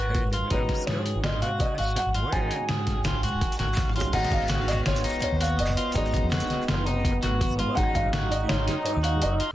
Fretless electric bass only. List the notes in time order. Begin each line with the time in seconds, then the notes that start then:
Already playing: G#1
0.25 G#1
0.51 G#1
0.88 G#2
1.15 G#1
1.42 G#2
1.79 G#1
2.06 G#1
2.33 G#1
2.69 G#2
2.97 G#1
3.24 G#2
3.59 G#1
3.87 G#1
4.13 G#1
4.42 G#1
4.87 G#1
5.32 D#2
5.59 F#1
5.95 G#1
6.24 F2
6.69 F#1
7.23 G#1
7.50 G#1
7.60 G#2
7.77 G#1
8.05 G#1
8.51 G#1
8.96 D#2
9.23 F#1